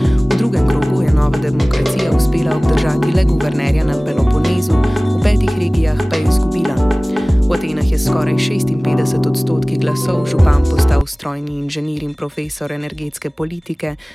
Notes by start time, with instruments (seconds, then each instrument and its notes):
Already playing: tine electric piano C3 G3 B3 D4 E4 F#4
0.05 kick, shaker
0.18 shaker
0.31 cross-stick, snare, shaker
0.44 shaker
0.55 tine electric piano C3 G3 B3 D4 E4 A4, kick, shaker
0.70 cross-stick, shaker
0.82 cross-stick, shaker
0.96 shaker
1.08 kick, shaker
1.21 shaker
1.34 cross-stick, shaker
1.47 shaker
1.60 tine electric piano F#4 B4, kick, snare, shaker
1.73 tine electric piano G4 C5, snare, shaker
1.86 tine electric piano A4 D5, snare, shaker
1.99 tine electric piano B4 E5, snare, shaker
2.10 tine electric piano D3 A3 B3 C4 E4 F#4, kick, shaker
2.25 shaker
2.38 shaker
2.51 cross-stick, shaker
2.62 tine electric piano D3 A3 B3 C4 E4 F#4, kick, shaker
2.77 cross-stick, shaker
2.89 shaker
3.02 cross-stick, shaker
3.15 kick, shaker
3.28 shaker
3.40 cross-stick, shaker
3.54 shaker
3.67 kick, shaker
3.80 tine electric piano F#4 C5, shaker
3.93 tine electric piano A4 D5, shaker
4.06 tine electric piano F#4 B4, shaker
4.17 tine electric piano G2 A3 B3 D4 F4, kick, shaker
4.27 tine electric piano F#4
4.32 shaker
4.44 snare, shaker
4.58 shaker
4.69 tine electric piano G2 A3 B3 D4 F#4, kick, shaker
4.84 cross-stick, shaker
4.96 cross-stick, shaker
5.10 shaker
5.22 kick, shaker
5.35 shaker
5.48 cross-stick, shaker
5.61 shaker
5.74 kick, shaker
5.87 shaker
6.00 cross-stick, shaker
6.13 snare, shaker
6.24 tine electric piano F#3 B3 D4 F#4, kick, shaker
6.30 tine electric piano G3
6.39 shaker
6.51 shaker
6.65 cross-stick, shaker
6.76 tine electric piano G3 B3 D4 A4, kick, shaker
6.91 cross-stick, shaker
7.03 shaker
7.16 cross-stick, shaker
7.29 kick, shaker
7.42 shaker
7.54 cross-stick, shaker
7.68 shaker
7.81 kick, shaker
7.94 shaker
8.05 tine electric piano C3 G3 B3 D4 E4 F#4, shaker
8.20 shaker
8.83 tine electric piano C3 G3 B3 D4 E4 F#4
8.93 tine electric piano G4
9.88 tine electric piano C6
10.02 tine electric piano F#4 B4
10.14 tine electric piano A4 D5
10.28 tine electric piano G4 C5
10.38 log drum bass D2, tine electric piano C4 E4 F#4 B4, kick, shaker
10.53 shaker
10.65 open hi-hat, shaker
10.77 log drum bass C2, tine electric piano C4 E4 F#4 A4, cross-stick, shaker
10.91 kick, shaker